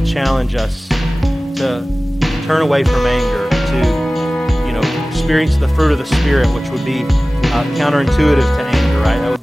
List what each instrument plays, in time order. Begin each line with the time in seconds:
Already playing: sub bass A1, tine electric piano C#2 A2 E3 C#4
0.25 sub bass F#1, tine electric piano F#2, closed hi-hat
0.58 closed hi-hat
0.90 sub bass F#1, tine electric piano E3, cross-stick, snare, closed hi-hat
1.23 tine electric piano C#4, kick, closed hi-hat
1.56 tine electric piano F#2, closed hi-hat
1.88 sub bass E1
2.21 tine electric piano A2, cross-stick, snare, closed hi-hat
2.54 tine electric piano E3
2.85 sub bass E1, tine electric piano E2, string section E3 B3 D#4 G#4, tenor saxophone B3, kick, crash, sleigh bells
3.19 sleigh bells
3.50 sub bass F#1, tine electric piano E3, tenor saxophone C#4, cross-stick, snare, sleigh bells
3.82 tenor saxophone B3, tine electric piano D#4, kick, sleigh bells
4.15 tine electric piano E2, sleigh bells
4.49 sub bass E1, kick, sleigh bells
4.80 tine electric piano B2, cross-stick, snare, sleigh bells
5.14 sub bass D#1, tine electric piano E3, sleigh bells
5.46 tine electric piano C#2, sub bass C#2, string section C#3 C#4 E4 B4, sleigh bells
5.79 sleigh bells
6.11 sub bass B1, tine electric piano E3, cross-stick, snare, sleigh bells
6.44 tine electric piano C#4, kick, sleigh bells
6.76 tine electric piano C#2, sleigh bells
7.10 sub bass G#1, kick, sleigh bells
7.42 tine electric piano B2, cross-stick, snare, sleigh bells
7.76 tine electric piano E3, sleigh bells
8.07 tine electric piano C#2, sub bass C#2, tenor saxophone B3, string section G#4, kick, sleigh bells
8.40 sleigh bells
8.72 sub bass C#2, tine electric piano E3, tenor saxophone C#4, cross-stick, snare, sleigh bells
9.05 tenor saxophone B3, tine electric piano C#4, kick, sleigh bells